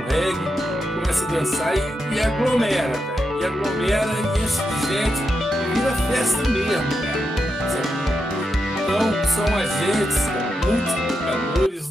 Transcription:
Already playing: B3
0.00 D5
0.08 D2 D3 B4 C#5 E6, kick, closed hi-hat
0.33 F#2 B4, closed hi-hat
0.46 D5
0.57 A1 F#4 F#6, snare, closed hi-hat
0.70 C#5
0.80 D4 B4 D6, closed hi-hat
1.05 F#2 B4 C#5 E6, kick, closed hi-hat
1.17 A4
1.29 D2, closed hi-hat
1.40 F#4
1.52 D2 A2 A4 B4 F#6, snare, closed hi-hat
1.76 D3 B4 D5, kick, closed hi-hat
1.88 B4
1.99 D3 B4, closed hi-hat
2.11 D2 D5
2.23 D3 B4 C#5 A5, kick, closed hi-hat
2.47 A1 B4, closed hi-hat
2.59 D5
2.70 D2 F#4, snare, closed hi-hat
2.83 C#5
2.94 D4 B4, snare, closed hi-hat
3.18 D3 B4 C#5 D6, kick, closed hi-hat
3.30 A4
3.41 D2 E6, closed hi-hat
3.53 F#4
3.64 A2 A4 B4 F#6, snare, closed hi-hat
3.76 D2
3.88 B4 D5, kick, closed hi-hat
4.01 B4, snare
4.12 B4, mid tom
4.24 D5, floor tom
4.35 E2 B4, kick, crash
4.58 E3 B3 E4 G4 D5 D6, ride
4.70 D2 B4 E6
4.82 F#6, snare, ride
4.93 C#3 D5
5.04 E3 B3 E4 G4 A4, kick, snare, ride
5.28 E3 B4 D6, kick, ride
5.41 D5
5.52 E2 E3 B3 E4 G4 G6, snare, ride
5.64 F#4
5.74 B1 G4 D6, snare, ride
5.98 E3 B3 E4 G4 D5, kick, ride
6.09 A2 F#4
6.21 snare, ride
6.32 B1 A4
6.45 E2 B4 G6, kick, ride
6.67 E3 B3 E4 G4 D5 F#6, snare, ride
6.79 D2 B4
6.91 A6, snare, ride
7.02 D2 D5
7.13 E3 B3 E4 G4 A4 G6, ride
7.37 B1 B4 F#6, kick, ride
7.48 D5
7.60 B1 E3 B3 E4 G4 E6, ride
7.72 C#3 F#4
7.83 G4 D6, snare, ride
8.06 E2 E3 B3 E4 G4 D5, kick, snare, ride
8.19 F#4
8.31 G2, ride
8.42 A4
8.54 G2 B4, kick, ride
8.76 G3 B3 D4 G4 D5 D6, snare, ride
8.88 F#2 B4 E6
9.00 F#6, snare, ride
9.11 E3 D5
9.23 G3 B3 D4 G4 A4 F#6, kick, snare, ride
9.47 G3 B4 G6, kick, snare, ride
9.59 D5
9.70 G2 G3 B3 D4 G4 E6, ride
9.82 F#4
9.93 D2 G4 F#6, snare, ride
10.16 G3 B3 D4 G4 D5, kick, ride
10.28 C#3 F#4
10.40 ride
10.51 F#2 A4
10.62 F2 C5, kick, ride
10.85 F3 A3 C4 F4 E5 D6, snare, ride
10.96 E2 C5 E6
11.09 F6, snare, ride
11.21 E2 E5
11.32 F3 A3 C4 F4 B4 C6, ride
11.55 C2 C5 E6, kick, snare, ride

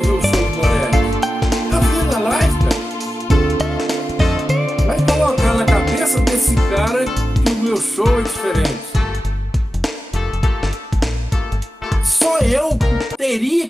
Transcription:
Already playing: A#2 A#3 D4 F4 A4 C5
0.03 muted fingered electric bass stroke, kick, closed hi-hat, tambourine
0.23 G2 D5, closed hi-hat
0.33 G1, snare, closed hi-hat, tambourine
0.53 closed hi-hat
0.63 F1 A3 A#3 F4 G4 A4 D5, kick, open hi-hat, tambourine
0.83 closed hi-hat
0.92 G1 A3 A#3 D4 F4 G4 A4 F5, kick, closed hi-hat, tambourine
1.13 closed hi-hat
1.22 G5, closed hi-hat, tambourine
1.42 muted fingered electric bass stroke, kick, snare, closed hi-hat
1.52 snare, closed hi-hat, tambourine
1.72 A#1, closed hi-hat
1.82 A3 A#3 F4 G4 A4, kick, open hi-hat
2.01 C2, closed hi-hat
2.12 closed hi-hat, tambourine
2.31 A3 A#3 F4 G4 A4, muted fingered electric bass stroke, closed hi-hat
2.41 D2, kick, closed hi-hat, tambourine
2.61 kick, closed hi-hat
2.71 snare, closed hi-hat, tambourine
2.91 closed hi-hat
3.00 open hi-hat, tambourine
3.20 closed hi-hat
3.30 D2 D3 A3 C4 D4 F4 G#4 A4, kick, closed hi-hat, tambourine
3.39 A4
3.50 closed hi-hat
3.60 D2 A3 C4 D4 F4 A4 F5, closed hi-hat, tambourine
3.80 snare, closed hi-hat
3.89 snare, closed hi-hat, tambourine
4.09 muted fingered electric bass stroke, closed hi-hat
4.19 F2 A3 C4 D4 F4 A4 D#5, kick, open hi-hat
4.39 closed hi-hat
4.49 D3 D5, closed hi-hat, tambourine
4.69 closed hi-hat
4.78 muted fingered electric bass stroke, kick, closed hi-hat, tambourine
4.98 D3, closed hi-hat
5.08 D2 C5, snare, closed hi-hat, tambourine
5.28 closed hi-hat
5.38 C2 A3 C4 D4 F4 A4, kick, open hi-hat, tambourine
5.58 closed hi-hat
5.67 D2 A3 C4 D4 F4 A4 F5, kick, closed hi-hat, tambourine
5.87 snare, closed hi-hat
5.97 closed hi-hat, tambourine
6.17 muted fingered electric bass stroke, kick, closed hi-hat
6.27 snare, closed hi-hat, tambourine
6.47 C2, closed hi-hat
6.57 A3 C4 D4 F4 A4, kick, open hi-hat
6.77 D2, closed hi-hat
6.87 closed hi-hat, tambourine
7.06 A3 C4 D4 F4 A4, muted fingered electric bass stroke, closed hi-hat
7.16 A1, closed hi-hat, tambourine
7.36 kick, closed hi-hat
7.46 snare, closed hi-hat, tambourine
7.66 closed hi-hat
7.76 open hi-hat, tambourine
7.96 closed hi-hat
8.05 G1 A3 A#3 F4 G4 A4, kick, closed hi-hat
8.25 snare
8.35 A3 A#3 F4 G4 A4, muted fingered electric bass stroke, closed hi-hat
8.55 G2, kick, closed hi-hat
8.65 snare, closed hi-hat
8.94 G1 A3 A#3 F4 G4 A4, kick, closed hi-hat
9.15 closed hi-hat
9.24 G1, closed hi-hat
9.54 kick, closed hi-hat
9.74 F1, closed hi-hat
9.84 snare, closed hi-hat
10.13 F1 A3 A#3 F4 G4 A4, closed hi-hat
10.33 F1, closed hi-hat
10.43 A3 A#3 F4 G4 A4, kick, closed hi-hat
10.63 G1, snare
10.73 closed hi-hat
10.93 G1, kick, closed hi-hat
11.02 A#1, snare, closed hi-hat
11.32 A3 A#3 F4 G4 A4, kick, closed hi-hat
11.52 G1, closed hi-hat
11.62 closed hi-hat
11.81 A3 A#3 F4 G4 A4, muted fingered electric bass stroke
11.92 G1, kick, closed hi-hat
12.12 closed hi-hat
12.21 snare, closed hi-hat
12.41 G2, kick
12.51 closed hi-hat
12.71 A#1, closed hi-hat
12.80 C2 A#3 C4 D4 D#4 A#4, kick, closed hi-hat
13.01 snare
13.10 A#3 C4 D4 D#4 A#4, muted fingered electric bass stroke, closed hi-hat

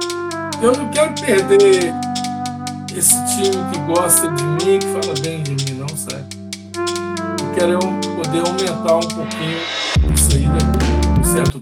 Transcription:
Already playing: G3 D4 F4 B4
0.01 shaker
0.10 closed hi-hat
0.31 E4, closed hi-hat
0.53 D4, closed hi-hat
0.74 closed hi-hat
0.95 D4, closed hi-hat
1.17 closed hi-hat, shaker
1.38 C4, closed hi-hat
1.60 closed hi-hat, shaker
1.73 shaker
1.81 B3, closed hi-hat
2.03 closed hi-hat
2.16 shaker
2.24 closed hi-hat
2.46 closed hi-hat
2.67 closed hi-hat
2.88 closed hi-hat
3.10 B3 G4 E5, closed hi-hat
3.31 closed hi-hat
3.44 shaker
3.53 C4, closed hi-hat
3.74 D4, closed hi-hat
3.96 E4, closed hi-hat
4.17 closed hi-hat
4.31 F4
4.38 closed hi-hat
4.60 G4, closed hi-hat, shaker
4.81 closed hi-hat
5.03 closed hi-hat, shaker
5.16 shaker
5.24 closed hi-hat
5.45 closed hi-hat
5.59 shaker
5.67 closed hi-hat
5.88 closed hi-hat
6.10 closed hi-hat
6.31 closed hi-hat
6.53 G3 F4 A4, closed hi-hat
6.74 F4, closed hi-hat
6.87 shaker
6.96 closed hi-hat
7.17 E4, closed hi-hat
7.38 D4, closed hi-hat
7.60 closed hi-hat
7.81 D4, closed hi-hat
8.03 closed hi-hat, shaker
8.24 C4, closed hi-hat
8.45 closed hi-hat, shaker
8.59 shaker
8.67 A3, closed hi-hat
8.88 closed hi-hat
9.02 shaker
9.10 closed hi-hat, reverse cymbal
9.31 closed hi-hat
9.96 D2 F3 A3 D5, kick
10.09 high conga
10.17 closed hi-hat, shaker
10.30 low conga, shaker
10.39 C4
10.60 closed hi-hat
10.74 high bongo
10.81 D4, snare, clap
11.03 closed hi-hat
11.16 kick, high conga
11.24 F4
11.37 high bongo
11.46 A1, kick, closed hi-hat, high conga, shaker

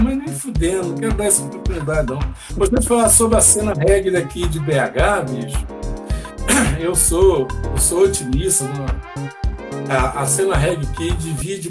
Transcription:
0.00 closed hi-hat
0.14 closed hi-hat
0.27 C#3, open hi-hat
0.41 closed hi-hat
0.55 C#2, kick, closed hi-hat
0.68 G#3 A#3 C#4 F4 A#4, closed hi-hat
0.82 C#3, open hi-hat
0.97 closed hi-hat
1.10 C#2, kick, clap, closed hi-hat
1.24 G#3 A#3 C#4 F4 A#4, closed hi-hat
1.38 C#3, open hi-hat
1.52 closed hi-hat
1.66 F2, kick, closed hi-hat
1.80 closed hi-hat, high woodblock
1.93 F1, open hi-hat
2.08 F2, closed hi-hat, high woodblock
2.21 F2, kick, clap, closed hi-hat
2.36 closed hi-hat
2.49 F1, open hi-hat
2.63 kick, closed hi-hat
2.77 F2, kick, closed hi-hat
2.91 closed hi-hat
3.05 F1, open hi-hat, high woodblock
3.19 F2, closed hi-hat
3.33 F2, kick, clap, closed hi-hat
3.46 G#3 C4 D#4 F4 A#4, closed hi-hat
3.60 F1, open hi-hat
3.75 closed hi-hat
3.88 C#2 G4 G5, kick, closed hi-hat
4.03 closed hi-hat
4.16 C#3 G#4, open hi-hat
4.30 C#2, closed hi-hat
4.43 C#2, kick, clap, closed hi-hat
4.58 F4, closed hi-hat
4.72 C#3 A#4, open hi-hat
4.86 closed hi-hat
4.99 C#2, kick, closed hi-hat
5.13 G#3 C#4 D#4 F4 C5, closed hi-hat
5.27 C#3, open hi-hat
5.41 closed hi-hat
5.54 C#2, kick, clap, closed hi-hat
5.68 G#3 C#4 D#4 F4 A#4, closed hi-hat
5.82 D#1, open hi-hat
5.97 closed hi-hat
6.10 D#2 D#5, kick, closed hi-hat
6.25 D#5, closed hi-hat, high woodblock
6.38 D#1 C5, open hi-hat
6.52 D#2, closed hi-hat, high woodblock
6.65 D#2, kick, clap, closed hi-hat
6.80 A#4, closed hi-hat
6.94 D#1 A#4, open hi-hat
7.08 kick, closed hi-hat
7.22 D#2, kick, closed hi-hat
7.36 closed hi-hat
7.49 D#1, open hi-hat, high woodblock
7.63 G#3 C#4 D#4 F4 A#4, closed hi-hat
7.77 D#2 G#3 C#4 D#4 F4, kick, clap, closed hi-hat
7.92 closed hi-hat
8.05 D#1, open hi-hat
8.19 closed hi-hat
8.33 C#2, kick, closed hi-hat
8.47 closed hi-hat
8.60 C#3 G#4, open hi-hat
8.74 C#2, closed hi-hat
8.88 C#2, kick, clap, closed hi-hat
9.03 F4, closed hi-hat
9.16 C#3 A#4, open hi-hat
9.31 closed hi-hat
9.44 C#2, kick, closed hi-hat
9.58 G#3 A#3 C#4 F4 A#4 C5, closed hi-hat
9.71 C#3 D#5, open hi-hat
9.86 closed hi-hat
9.99 C#2, kick, clap, closed hi-hat
10.13 G#3 A#3 C#4 F4 A#4, closed hi-hat
10.27 C#3, open hi-hat
10.42 closed hi-hat
10.55 F2 D#5, kick, closed hi-hat
10.69 D#5, closed hi-hat, high woodblock
10.83 F1, open hi-hat
10.97 F2, closed hi-hat, high woodblock
11.10 F2, kick, clap, closed hi-hat
11.25 closed hi-hat
11.38 F1 D#5, open hi-hat

